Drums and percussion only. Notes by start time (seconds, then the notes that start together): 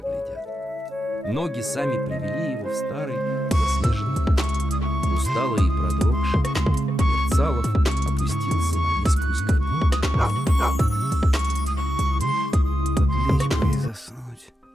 3.51 kick, closed hi-hat, crash
3.84 kick, closed hi-hat
4.16 closed hi-hat
4.27 kick
4.38 snare, clap, closed hi-hat
4.43 closed hi-hat
4.49 closed hi-hat
4.54 closed hi-hat
4.60 closed hi-hat
4.71 closed hi-hat
5.03 closed hi-hat
5.25 closed hi-hat
5.58 kick, closed hi-hat
5.90 closed hi-hat
6.01 kick, closed hi-hat
6.34 kick
6.45 cross-stick, closed hi-hat
6.55 snare, clap
6.66 kick
6.77 closed hi-hat
6.99 kick, closed hi-hat
7.32 kick, closed hi-hat
7.64 closed hi-hat
7.75 kick
7.86 snare, clap, closed hi-hat
7.91 closed hi-hat
7.97 closed hi-hat
8.02 closed hi-hat
8.08 closed hi-hat
8.19 closed hi-hat
8.51 closed hi-hat
8.73 closed hi-hat
9.05 kick, closed hi-hat
9.11 closed hi-hat
9.16 closed hi-hat
9.22 closed hi-hat
9.38 closed hi-hat
9.49 kick, closed hi-hat
9.82 kick
9.92 cross-stick, snare, closed hi-hat
10.03 snare, clap
10.14 kick
10.25 open hi-hat
10.47 kick, closed hi-hat
10.79 kick, closed hi-hat
11.12 closed hi-hat
11.23 kick
11.34 snare, clap, closed hi-hat
11.39 closed hi-hat
11.45 closed hi-hat
11.50 closed hi-hat
11.55 closed hi-hat
11.66 closed hi-hat
11.99 closed hi-hat
12.21 closed hi-hat
12.53 kick, closed hi-hat
12.86 closed hi-hat
12.97 kick, closed hi-hat
13.29 kick
13.40 cross-stick, closed hi-hat
13.51 snare, clap
13.62 kick
13.73 closed hi-hat